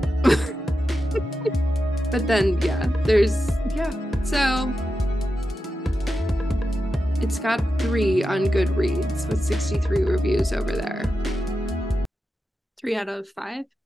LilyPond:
<<
  \new Staff \with { instrumentName = "Synth texture" } { \time 4/4 \key cis \minor \tempo 4 = 139 << { <e' dis''>1~ | <e' dis''>1 | <fis' e''>1~ | <fis' e''>1 |
<e' dis''>1~ | <e' dis''>1 | <gis' fis''>1 | } \\ { cis'1~ | cis'1 | gis1 | a1 |
cis'1~ | cis'1 | r1 | } >> }
  \new Staff \with { instrumentName = "Clean electric guitar" } { \time 4/4 \key cis \minor dis''8 dis'8 cis'4. cis'8 dis''4~ | dis''4 dis'4 dis''8 dis'8 cis'4 | e''8 e'8 gis4. gis8 e''4 | r4 e'4 e''8 e'8 a4 |
dis''8 dis'8 cis'4. cis'8 dis''4~ | dis''4 dis'4 dis''8 dis'8 cis'4 | e''8 e'8 gis4. gis8 e''4 | }
  \new Staff \with { instrumentName = "Ambient pad" } { \time 4/4 \key cis \minor << { <cis e dis''>1~ | <cis e dis''>1 | <e fis' gis'>1 | <fis e' a'>1 |
<cis e dis''>1~ | <cis e dis''>1 | <e fis' gis'>1 | } \\ { cis'1~ | cis'1 | b1 | cis'1~ |
cis'1~ | cis'1 | b1 | } >> }
  \new Staff \with { instrumentName = "808-style bass" } { \clef bass \time 4/4 \key cis \minor cis,4 r8 cis,4~ cis,16 cis8. cis,8~ | cis,4. cis,8. dis,16 cis,8 cis,4 | e,,4 r8 e,,4. e,16 e,,16 fis,,8~ | fis,,8. r8. fis,,8. fis,16 fis,,8 fis,,4 |
cis,4 r8 cis,4~ cis,16 cis8. cis,8~ | cis,4. cis,8. dis,16 cis,8 cis,4 | e,,4 r8 e,,4. e,16 e,,16 fis,,8 | }
  \new DrumStaff \with { instrumentName = "Drums" } \drummode { \time 4/4 \tuplet 3/2 { <hh bd>16 r16 r16 hh16 hh16 hh16 } hh8 <hh bd ss>8 <hh sn>8 hh8 hh8 hh8 | \tuplet 3/2 { hh16 r16 r16 hh16 hh16 hh16 } hh8 <hh bd>8 <hh sn>8 <hh bd>16 ss16 <hh bd>16 ss16 hh8 | \tuplet 3/2 { <hh bd>16 r16 r16 hh16 hh16 hh16 } hh8 <hh bd ss>8 <hh sn>8 hh8 hh8 hh8 | \tuplet 3/2 { hh16 r16 r16 hh16 hh16 hh16 hh16 r16 r16 <hh hho bd ss>16 hh16 hh16 } <hh sn>8 <hh bd>16 ss16 <hh bd>16 ss16 hh8 |
\tuplet 3/2 { <hh bd>16 r16 r16 hh16 hh16 hh16 } hh8 <hh bd ss>8 <hh sn>8 hh8 hh8 hh8 | \tuplet 3/2 { hh16 r16 r16 hh16 hh16 hh16 } hh8 <hh bd>8 <hh sn>8 <hh bd>16 ss16 <hh bd>16 ss16 hh8 | \tuplet 3/2 { <hh bd>16 r16 r16 hh16 hh16 hh16 } hh8 <hh bd ss>8 <hh sn>8 hh8 hh8 hh8 | }
>>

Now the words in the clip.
but then yeah, there's yeah. So it's got 3 on Goodreads with 63 reviews over there. Three out of five.